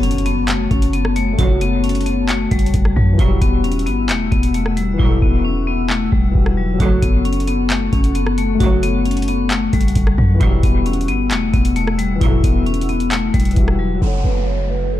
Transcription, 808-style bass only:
0, 0, Header, 1, 2, 480
1, 0, Start_track
1, 0, Tempo, 451128
1, 1475, Time_signature, 4, 2, 24, 8
1, 15958, End_track
2, 0, Start_track
2, 0, Title_t, "808-style bass"
2, 0, Program_c, 0, 38
2, 0, Note_on_c, 0, 30, 107
2, 716, Note_off_c, 0, 30, 0
2, 754, Note_on_c, 0, 30, 111
2, 1446, Note_off_c, 0, 30, 0
2, 1474, Note_on_c, 0, 30, 117
2, 2632, Note_off_c, 0, 30, 0
2, 2674, Note_on_c, 0, 30, 109
2, 2905, Note_off_c, 0, 30, 0
2, 2915, Note_on_c, 0, 30, 106
2, 3145, Note_off_c, 0, 30, 0
2, 3154, Note_on_c, 0, 42, 110
2, 3385, Note_off_c, 0, 42, 0
2, 3395, Note_on_c, 0, 28, 121
2, 3625, Note_off_c, 0, 28, 0
2, 3634, Note_on_c, 0, 28, 115
2, 4115, Note_on_c, 0, 31, 102
2, 4131, Note_off_c, 0, 28, 0
2, 4354, Note_on_c, 0, 28, 97
2, 4370, Note_off_c, 0, 31, 0
2, 4582, Note_off_c, 0, 28, 0
2, 4595, Note_on_c, 0, 28, 107
2, 5286, Note_off_c, 0, 28, 0
2, 5316, Note_on_c, 0, 28, 118
2, 5545, Note_off_c, 0, 28, 0
2, 5555, Note_on_c, 0, 28, 107
2, 6476, Note_off_c, 0, 28, 0
2, 6515, Note_on_c, 0, 28, 106
2, 6745, Note_off_c, 0, 28, 0
2, 6755, Note_on_c, 0, 28, 109
2, 7216, Note_off_c, 0, 28, 0
2, 7235, Note_on_c, 0, 30, 117
2, 7465, Note_off_c, 0, 30, 0
2, 7473, Note_on_c, 0, 30, 108
2, 8395, Note_off_c, 0, 30, 0
2, 8434, Note_on_c, 0, 30, 110
2, 9125, Note_off_c, 0, 30, 0
2, 9154, Note_on_c, 0, 30, 115
2, 10312, Note_off_c, 0, 30, 0
2, 10354, Note_on_c, 0, 30, 111
2, 10584, Note_off_c, 0, 30, 0
2, 10595, Note_on_c, 0, 30, 108
2, 10825, Note_off_c, 0, 30, 0
2, 10833, Note_on_c, 0, 42, 110
2, 11064, Note_off_c, 0, 42, 0
2, 11074, Note_on_c, 0, 28, 116
2, 11304, Note_off_c, 0, 28, 0
2, 11313, Note_on_c, 0, 28, 113
2, 11793, Note_on_c, 0, 31, 102
2, 11809, Note_off_c, 0, 28, 0
2, 12034, Note_on_c, 0, 28, 100
2, 12050, Note_off_c, 0, 31, 0
2, 12262, Note_off_c, 0, 28, 0
2, 12274, Note_on_c, 0, 28, 104
2, 12965, Note_off_c, 0, 28, 0
2, 12994, Note_on_c, 0, 28, 115
2, 13225, Note_off_c, 0, 28, 0
2, 13233, Note_on_c, 0, 28, 104
2, 14155, Note_off_c, 0, 28, 0
2, 14194, Note_on_c, 0, 28, 107
2, 14425, Note_off_c, 0, 28, 0
2, 14435, Note_on_c, 0, 28, 104
2, 14895, Note_off_c, 0, 28, 0
2, 14914, Note_on_c, 0, 30, 111
2, 15144, Note_off_c, 0, 30, 0
2, 15154, Note_on_c, 0, 30, 100
2, 15958, Note_off_c, 0, 30, 0
2, 15958, End_track
0, 0, End_of_file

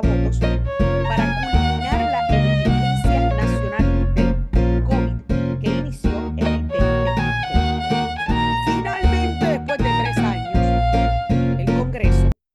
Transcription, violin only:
0, 0, Header, 1, 2, 480
1, 0, Start_track
1, 0, Key_signature, -5, "minor"
1, 0, Tempo, 375000
1, 59, Time_signature, 4, 2, 24, 8
1, 15768, End_track
2, 0, Start_track
2, 0, Title_t, "Violin"
2, 0, Program_c, 0, 40
2, 551, Note_on_c, 0, 75, 77
2, 686, Note_off_c, 0, 75, 0
2, 848, Note_on_c, 0, 73, 88
2, 1340, Note_on_c, 0, 82, 76
2, 1359, Note_off_c, 0, 73, 0
2, 1524, Note_on_c, 0, 80, 86
2, 1543, Note_off_c, 0, 82, 0
2, 1826, Note_on_c, 0, 78, 97
2, 1845, Note_off_c, 0, 80, 0
2, 2296, Note_off_c, 0, 78, 0
2, 2312, Note_on_c, 0, 78, 81
2, 2476, Note_on_c, 0, 77, 86
2, 2495, Note_off_c, 0, 78, 0
2, 2972, Note_on_c, 0, 75, 94
2, 2992, Note_off_c, 0, 77, 0
2, 3431, Note_off_c, 0, 75, 0
2, 3439, Note_on_c, 0, 78, 91
2, 3878, Note_off_c, 0, 78, 0
2, 3943, Note_on_c, 0, 77, 86
2, 4238, Note_on_c, 0, 73, 70
2, 4258, Note_off_c, 0, 77, 0
2, 5183, Note_off_c, 0, 73, 0
2, 8254, Note_on_c, 0, 75, 80
2, 8384, Note_off_c, 0, 75, 0
2, 8578, Note_on_c, 0, 73, 93
2, 9041, Note_on_c, 0, 82, 84
2, 9060, Note_off_c, 0, 73, 0
2, 9196, Note_on_c, 0, 80, 98
2, 9215, Note_off_c, 0, 82, 0
2, 9510, Note_on_c, 0, 78, 100
2, 9530, Note_off_c, 0, 80, 0
2, 9978, Note_off_c, 0, 78, 0
2, 9985, Note_on_c, 0, 78, 91
2, 10423, Note_off_c, 0, 78, 0
2, 10468, Note_on_c, 0, 80, 83
2, 10560, Note_off_c, 0, 80, 0
2, 10585, Note_on_c, 0, 81, 65
2, 10636, Note_on_c, 0, 82, 111
2, 10655, Note_off_c, 0, 81, 0
2, 11108, Note_off_c, 0, 82, 0
2, 11325, Note_on_c, 0, 77, 62
2, 11425, Note_on_c, 0, 78, 94
2, 11445, Note_off_c, 0, 77, 0
2, 12071, Note_off_c, 0, 78, 0
2, 12394, Note_on_c, 0, 80, 83
2, 12467, Note_off_c, 0, 80, 0
2, 12575, Note_on_c, 0, 82, 108
2, 12869, Note_on_c, 0, 80, 83
2, 12889, Note_off_c, 0, 82, 0
2, 13042, Note_on_c, 0, 78, 76
2, 13062, Note_off_c, 0, 80, 0
2, 13368, Note_on_c, 0, 77, 91
2, 13387, Note_off_c, 0, 78, 0
2, 14785, Note_off_c, 0, 77, 0
2, 15768, End_track
0, 0, End_of_file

